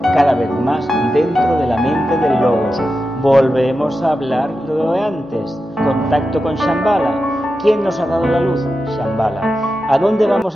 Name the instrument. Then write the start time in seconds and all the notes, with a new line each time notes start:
grand piano
0.04 F#2 F#5
0.49 F#3 A3 D4
0.90 F#3 A3 D4 G#5
1.35 E2 F#5
1.77 G#5
1.85 F#3 G#3 D4
1.95 A5
2.09 G#5
2.22 F#5
2.30 F#3 G#3 D4 E5
2.41 D5
2.52 C#5
2.65 B4
2.78 A1 A4
3.30 E3 A3 C#4
3.79 E3 A3 C#4
4.30 E3 A3 C#4
4.80 E3 A3 C#4
5.32 E3 A3 C#4
5.77 A1 A3
6.01 E2
6.20 E4
6.43 A4
6.60 D4 C#5
6.82 E5
6.99 C#4 A5
7.23 C#6
7.44 A5
7.64 C#5
7.85 E4
8.05 E2
8.21 C#2 B3
8.46 C#3
8.66 E4
8.87 A4
9.05 C#5
9.25 E5
9.42 A3 A5
9.63 C#6
9.83 A5
10.02 C#5
10.22 E4
10.27 B3
10.36 A3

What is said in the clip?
cada vez más dentro de la mente del logos. Volvemos a hablar lo de antes, contacto con Shambhala. ¿Quién nos ha dado la luz? Shambhala. ¿A dónde vamos